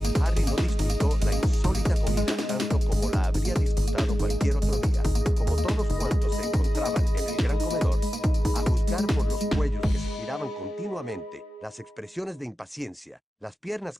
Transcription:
Already playing: analog synth bass G#1, ambient pad G#4 D#5 D#6
0.05 synth arpeggio sound A#3, closed hi-hat, ride, tambourine
0.15 synth arpeggio sound G#4, kick, closed hi-hat, ride, tambourine
0.26 closed hi-hat, ride, tambourine
0.36 analog synth bass G#1, synth arpeggio sound G#4, open hi-hat, ride
0.47 synth arpeggio sound A#3, closed hi-hat, ride, tambourine
0.58 synth arpeggio sound G#4, kick, snare, closed hi-hat, ride, tambourine
0.68 synth arpeggio sound G#3, closed hi-hat, ride, tambourine
0.79 analog synth bass G#1, synth arpeggio sound D#4, open hi-hat, ride
0.90 synth arpeggio sound A#3, closed hi-hat, ride, tambourine
1.00 synth arpeggio sound G#3, kick, closed hi-hat, ride, tambourine
1.11 closed hi-hat, ride, tambourine
1.21 analog synth bass G#1, synth arpeggio sound G#3, open hi-hat, ride
1.32 synth arpeggio sound A#3, closed hi-hat, ride, tambourine
1.43 synth arpeggio sound D#4, kick, closed hi-hat, ride, tambourine
1.53 closed hi-hat, ride, tambourine
1.64 analog synth bass G#1, synth arpeggio sound D#4, kick, open hi-hat, ride
1.75 synth arpeggio sound A#3, closed hi-hat, ride, tambourine
1.85 synth arpeggio sound G#4, kick, closed hi-hat, ride, tambourine
1.96 closed hi-hat, ride, tambourine
2.07 analog synth bass G#1, synth arpeggio sound G#3, open hi-hat, ride
2.17 synth arpeggio sound G#3, closed hi-hat, ride, tambourine
2.28 synth arpeggio sound G#3, snare, closed hi-hat, ride, tambourine
2.39 synth arpeggio sound B3, snare, closed hi-hat, ride, tambourine
2.49 synth arpeggio sound G#3, open hi-hat, ride
2.60 synth arpeggio sound G#3, snare, closed hi-hat, ride, tambourine
2.70 synth arpeggio sound G#3, ambient pad G#4, kick, closed hi-hat, tambourine
2.81 closed hi-hat, tambourine
2.92 analog synth bass G#1, synth arpeggio sound G#3, open hi-hat
3.02 synth arpeggio sound A#3, closed hi-hat, tambourine
3.13 synth arpeggio sound D#4, kick, closed hi-hat, tambourine
3.24 closed hi-hat, tambourine
3.34 analog synth bass G#1, synth arpeggio sound D#4, open hi-hat
3.42 synth arpeggio sound A#3, ambient pad D#5, closed hi-hat, tambourine
3.56 synth arpeggio sound G#4, kick, closed hi-hat, tambourine
3.66 closed hi-hat, tambourine
3.77 analog synth bass G#1, synth arpeggio sound G#4, open hi-hat
3.88 synth arpeggio sound A#3, closed hi-hat, tambourine
3.98 synth arpeggio sound G#4, kick, snare, closed hi-hat, tambourine
4.09 synth arpeggio sound G#3, closed hi-hat, tambourine
4.19 analog synth bass G#1, synth arpeggio sound D#4, open hi-hat
4.30 synth arpeggio sound A#3, closed hi-hat, tambourine
4.41 synth arpeggio sound G#3, ambient pad B5, kick, closed hi-hat, tambourine
4.51 closed hi-hat, tambourine
4.62 analog synth bass G#1, synth arpeggio sound G#3, open hi-hat
4.73 synth arpeggio sound A#3, closed hi-hat, tambourine
4.83 synth arpeggio sound D#4, kick, closed hi-hat, tambourine
4.94 closed hi-hat, tambourine
5.04 analog synth bass G#1, synth arpeggio sound D#4, kick, open hi-hat
5.15 synth arpeggio sound A#3, closed hi-hat, tambourine
5.26 synth arpeggio sound G#4, kick, closed hi-hat, tambourine
5.36 closed hi-hat, tambourine
5.47 analog synth bass D#2, synth arpeggio sound G#4, open hi-hat
5.58 synth arpeggio sound A#3, closed hi-hat, tambourine
5.68 synth arpeggio sound G#4, kick, snare, closed hi-hat, tambourine
5.79 synth arpeggio sound G#3, closed hi-hat, tambourine
5.90 analog synth bass F#1, synth arpeggio sound D#4, open hi-hat
6.00 synth arpeggio sound A#3, closed hi-hat, tambourine
6.11 synth arpeggio sound G#3, kick, closed hi-hat, tambourine
6.22 closed hi-hat, tambourine
6.32 synth arpeggio sound G#3, open hi-hat
6.43 synth arpeggio sound A#3, closed hi-hat, tambourine
6.53 synth arpeggio sound D#4, kick, closed hi-hat, tambourine
6.64 closed hi-hat, tambourine
6.75 synth arpeggio sound D#4, open hi-hat
6.85 synth arpeggio sound A#3, closed hi-hat, tambourine
6.96 synth arpeggio sound G#4, kick, closed hi-hat, tambourine
7.07 closed hi-hat, tambourine
7.17 synth arpeggio sound G#4, open hi-hat
7.28 synth arpeggio sound A#3, closed hi-hat, tambourine
7.39 synth arpeggio sound G#4, kick, snare, closed hi-hat, tambourine
7.49 synth arpeggio sound G#3, closed hi-hat, tambourine
7.60 synth arpeggio sound D#4, open hi-hat
7.70 synth arpeggio sound A#3, closed hi-hat, tambourine
7.81 synth arpeggio sound G#3, kick, closed hi-hat, tambourine
7.92 closed hi-hat, tambourine
8.02 synth arpeggio sound G#3, open hi-hat
8.13 synth arpeggio sound A#3, closed hi-hat, tambourine
8.24 synth arpeggio sound D#4, kick, closed hi-hat, tambourine
8.34 closed hi-hat, tambourine
8.45 synth arpeggio sound D#4, kick, open hi-hat
8.56 synth arpeggio sound A#3, closed hi-hat, tambourine
8.66 synth arpeggio sound G#4, kick, closed hi-hat, tambourine
8.77 closed hi-hat, tambourine
8.87 synth arpeggio sound G#3, open hi-hat
8.98 synth arpeggio sound G#3, closed hi-hat, tambourine
9.09 synth arpeggio sound B3, kick, snare, closed hi-hat, tambourine
9.19 synth arpeggio sound G#3, closed hi-hat, tambourine
9.30 synth arpeggio sound B3, open hi-hat
9.41 synth arpeggio sound G#3, closed hi-hat, tambourine
9.51 analog synth bass G#1, synth arpeggio sound G#3, ambient pad G#4, kick, snare
9.58 ambient pad D#5
9.64 ambient pad B5
9.83 analog synth bass G#1, synth arpeggio sound G#3, kick, crash

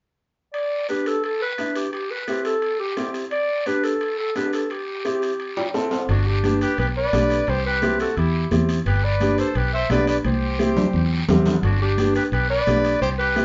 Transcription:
0.54 clarinet D5, high timbale, long guiro
0.89 upright piano B3 D4 G4, clarinet B4, high timbale, short guiro
1.06 clarinet A4, high timbale, short guiro
1.24 clarinet A4, high timbale, long guiro
1.42 clarinet B4
1.58 upright piano B3 D4 E4, high timbale, short guiro
1.75 clarinet G4, high timbale, short guiro
1.93 clarinet G4, high timbale, long guiro
2.10 clarinet B4
2.27 upright piano C4 E4 G4, high timbale, short guiro
2.45 clarinet A4, high timbale, short guiro
2.62 high timbale, long guiro
2.79 clarinet G4
2.97 upright piano C4 E4 G4, high timbale, low timbale, short guiro
3.14 high timbale, short guiro
3.31 clarinet D5, high timbale, long guiro
3.66 upright piano B3 D4 G4, clarinet B4, high timbale, short guiro
3.84 clarinet A4, high timbale, short guiro
4.01 high timbale, long guiro
4.19 clarinet A4
4.35 upright piano B3 D4 G4, clarinet B4, high timbale, low timbale, short guiro
4.53 clarinet A4, high timbale, short guiro
4.70 clarinet G4, high timbale, long guiro
5.05 upright piano C4 E4 G4, high timbale, short guiro
5.22 high timbale, short guiro
5.40 high timbale, long guiro
5.57 upright piano G5, high timbale
5.74 upright piano C4 E4 A4 E5, low timbale, short guiro
5.91 upright piano C5, low timbale, short guiro
6.09 fingered electric bass G1, trumpet D4, clarinet F#4, high conga, high timbale, long guiro
6.26 trumpet D4, clarinet G4
6.44 upright piano B3 D4 G4, high conga, high timbale, short guiro
6.61 trumpet G4, clarinet B4, high timbale, short guiro
6.78 fingered electric bass B1, trumpet G4, clarinet B4, high conga, high timbale, long guiro
6.97 trumpet B4, clarinet D5
7.13 fingered electric bass B1, upright piano B3 D4 G4, high conga, high timbale, low timbale, short guiro
7.30 high timbale, short guiro
7.47 fingered electric bass C2, trumpet G4, clarinet C5, high conga, high timbale, long guiro
7.66 trumpet G4, clarinet B4
7.82 upright piano C4 E4 G4, high conga, high timbale, short guiro
7.99 trumpet F#4, clarinet A4, high timbale, short guiro
8.17 fingered electric bass E2, trumpet E4, clarinet G4, high conga, high timbale, long guiro
8.51 fingered electric bass E2, upright piano C4 E4 G4, high conga, high timbale, short guiro
8.69 high timbale, short guiro
8.86 fingered electric bass G1, trumpet G4, clarinet B4, high conga, high timbale, long guiro
9.04 trumpet B4, clarinet D5
9.20 upright piano B3 D4 G4, high conga, high timbale, short guiro
9.38 trumpet A4, clarinet C5, high timbale, short guiro
9.55 fingered electric bass B1, trumpet G4, clarinet B4, high conga, high timbale, long guiro
9.74 trumpet C5, clarinet E5
9.90 fingered electric bass B1, upright piano B3 D4 G4, trumpet B4, clarinet D5, high conga, high timbale, low timbale, short guiro
10.07 trumpet B4, clarinet D5, high timbale, short guiro
10.24 fingered electric bass C2, trumpet G4, clarinet C5, high conga, high timbale, long guiro
10.59 upright piano C4 E4 G4, high conga, high timbale, short guiro
10.77 low conga, high timbale, short guiro
10.93 fingered electric bass E2, long guiro
11.28 fingered electric bass E2, upright piano C4 E4 G4, low conga, low timbale, short guiro
11.46 low conga, low timbale, short guiro
11.63 fingered electric bass G1, trumpet D4, clarinet F#4, high conga, high timbale, long guiro
11.81 trumpet D4, clarinet G4
11.98 upright piano B3 D4 G4, high conga, high timbale, short guiro
12.15 trumpet G4, clarinet B4, high timbale, short guiro
12.32 fingered electric bass B1, trumpet G4, clarinet B4, high conga, high timbale, long guiro
12.50 trumpet B4, clarinet D5
12.67 fingered electric bass B1, upright piano B3 D4 G4, high conga, high timbale, low timbale, short guiro
12.84 high timbale, short guiro
13.01 fingered electric bass C2, trumpet G4, clarinet C5, high conga, high timbale, long guiro
13.18 trumpet G4, clarinet B4
13.36 upright piano C4 E4 G4, high conga, high timbale, short guiro

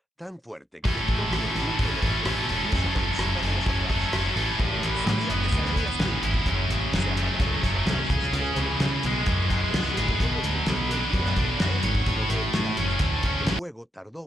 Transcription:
0.84 fingered electric bass A1, distorted electric guitar A2 E3 A3 C#4 A4, kick, open hi-hat
1.08 fingered electric bass A1, kick, open hi-hat
1.31 fingered electric bass A1, distorted electric guitar A2 E3 A3 C#4 A4, cross-stick, open hi-hat
1.55 fingered electric bass A1, open hi-hat
1.79 fingered electric bass A1, distorted electric guitar E3 A3 C#4 A4, kick, open hi-hat
2.01 fingered electric bass A1, distorted electric guitar A3 C#4 A4, kick, open hi-hat
2.25 fingered electric bass A1, distorted electric guitar E3 A3, cross-stick, open hi-hat
2.29 distorted electric guitar C#4 A4
2.49 fingered electric bass E1, distorted electric guitar A3 C#4 A4, open hi-hat
2.72 fingered electric bass F#1, distorted electric guitar F#2 C#3 F#3 A3 C#4, kick, open hi-hat
2.77 distorted electric guitar A4
2.95 fingered electric bass F#1, kick, open hi-hat
3.18 fingered electric bass F#1, distorted electric guitar F#2 C#3 F#3 A3, cross-stick, open hi-hat
3.22 distorted electric guitar C#4 A4
3.42 fingered electric bass F#1, open hi-hat
3.66 fingered electric bass F#1, distorted electric guitar F#3 A3 C#4 A4, kick, open hi-hat
3.89 fingered electric bass F#1, distorted electric guitar F#3 A3 C#4 A4, kick, open hi-hat
4.13 fingered electric bass F#1, distorted electric guitar F#3 A3 C#4 A4, cross-stick, open hi-hat
4.36 fingered electric bass A1, distorted electric guitar A2 E3 A3 C#4 A4, open hi-hat
4.59 fingered electric bass A1, distorted electric guitar A2, kick, crash
4.83 fingered electric bass A1, distorted electric guitar E3, closed hi-hat
5.06 fingered electric bass A2, distorted electric guitar E3, snare, closed hi-hat
5.29 fingered electric bass F#1, distorted electric guitar B3, closed hi-hat
5.53 fingered electric bass D2, distorted electric guitar E3, kick, closed hi-hat
5.66 snare
5.76 distorted electric guitar B3, kick, closed hi-hat
5.99 fingered electric bass A1, distorted electric guitar C#4, snare, closed hi-hat
6.22 fingered electric bass G#1, distorted electric guitar E4, closed hi-hat
6.34 kick
6.46 fingered electric bass F#1, distorted electric guitar F#2, kick, closed hi-hat
6.68 fingered electric bass A1, distorted electric guitar C#3, closed hi-hat
6.92 fingered electric bass F#1, distorted electric guitar F#3, snare, closed hi-hat
7.17 distorted electric guitar A3, closed hi-hat
7.40 fingered electric bass C#2, distorted electric guitar F#3, kick, closed hi-hat
7.63 fingered electric bass F#1, distorted electric guitar A3, kick, closed hi-hat
7.85 fingered electric bass C2, distorted electric guitar C#4, snare, closed hi-hat
8.10 fingered electric bass C#2, distorted electric guitar C#3, kick, closed hi-hat
8.23 snare
8.33 fingered electric bass C#2, distorted electric guitar C#3, closed hi-hat
8.56 fingered electric bass C#2, distorted electric guitar E3, closed hi-hat
8.80 fingered electric bass C#3, distorted electric guitar E3, snare, closed hi-hat
9.03 fingered electric bass B1, distorted electric guitar G#3, closed hi-hat
9.26 fingered electric bass F#2, distorted electric guitar E3, kick, closed hi-hat
9.50 distorted electric guitar G#3, kick, closed hi-hat
9.74 fingered electric bass C#2, distorted electric guitar B3, snare, closed hi-hat
9.97 fingered electric bass A1, distorted electric guitar G#4, closed hi-hat
10.09 kick
10.20 fingered electric bass B1, distorted electric guitar B2, kick, closed hi-hat
10.43 fingered electric bass D2, distorted electric guitar F#3, closed hi-hat
10.66 fingered electric bass B1, distorted electric guitar B3, snare, closed hi-hat
10.91 distorted electric guitar D4, closed hi-hat
11.13 fingered electric bass F#2, distorted electric guitar B3, kick, closed hi-hat
11.26 snare
11.36 fingered electric bass B1, distorted electric guitar D4, kick, closed hi-hat
11.60 fingered electric bass F#2, distorted electric guitar F#4, snare, closed hi-hat
11.83 fingered electric bass G#1, distorted electric guitar C#5, closed hi-hat
11.95 kick
12.06 fingered electric bass A1, distorted electric guitar A2, kick, closed hi-hat
12.30 fingered electric bass A1, distorted electric guitar A3, closed hi-hat
12.53 fingered electric bass A2, distorted electric guitar A3, snare, closed hi-hat
12.77 fingered electric bass F#1, distorted electric guitar C#4, closed hi-hat
12.99 fingered electric bass D2, distorted electric guitar A3, kick, closed hi-hat
13.23 distorted electric guitar C#4, kick, closed hi-hat
13.45 fingered electric bass A1, distorted electric guitar B3, snare, closed hi-hat

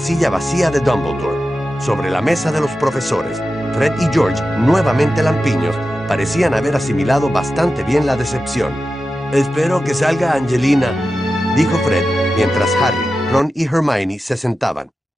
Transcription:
Already playing: double bass section C#2, grand piano G#2 C#4 F4 G#4, harp C#3, viola section C#3, cello section C#3, french horn section G#3 G#4, clarinet F4, violin section G#4 F5
0.10 grand piano C#2, oboe C#5, flute section G#5
0.46 grand piano C#4
0.81 grand piano F4, clarinet F4, oboe C#5
1.16 grand piano G#4, oboe D5
1.51 grand piano C#4, clarinet G#4, oboe C#5
1.86 grand piano G#2
2.04 harp A2
2.08 harp A3
2.12 harp C#4
2.17 harp E4, clarinet A4, oboe C#5, violin section E5
2.22 grand piano A1, double bass section A1, cello section A2, french horn section A3 C#4, viola section C#4, violin section G#4, flute section F#5
2.57 grand piano C#4, flute section E5
2.92 grand piano E4, clarinet B4, oboe E5
3.26 grand piano E4, clarinet A4
3.62 grand piano C#4, clarinet G#4, oboe E5
3.98 grand piano E2
4.33 grand piano A1, clarinet B4, oboe E5
4.68 grand piano C#4, oboe C#5
5.04 grand piano E4, clarinet A4
5.40 grand piano G#4, clarinet G#4
5.75 grand piano C#4, clarinet B4
6.10 grand piano E2, clarinet A4
6.26 harp C#3
6.35 harp C#4
6.40 harp G#4
6.45 double bass section C#2, grand piano C#2, cello section C#3, viola section C#4, french horn section C#4 G#4, violin section G#4 F5, clarinet G#4, flute section F5
6.81 grand piano C#4, clarinet F#4
7.17 clarinet F4, grand piano F4, oboe C#5, flute section G#5
7.54 grand piano G#4, flute section F#5
7.91 grand piano C#4, clarinet G#4, flute section F5
8.29 grand piano G#3, flute section F5
8.67 grand piano C#2, clarinet G#4, oboe C#5, flute section G#5
9.07 grand piano C#4
9.46 grand piano F4
9.84 grand piano G#4
10.22 grand piano C#4
10.58 cello section F#3, grand piano G#3, violin section F#4 F#5, clarinet F#4, flute section F#4
10.78 harp F#2
10.82 harp A3
10.86 harp C#4
10.91 harp F#4
10.96 grand piano F#2, double bass section F#2, viola section A3 F#4, cello section A3, violin section A4 A5, clarinet A4, flute section A4, tam-tam
11.69 cello section C#4, grand piano C#4, french horn section A4, clarinet C#5, flute section C#5, violin section C#5 C#6
12.40 cello section B3, grand piano F#4 A4, french horn section A4, flute section B4, violin section B4 B5, clarinet B4
12.79 french horn section F#4
13.12 cello section A3, flute section A4, clarinet A4, violin section A4 A5, french horn section A4

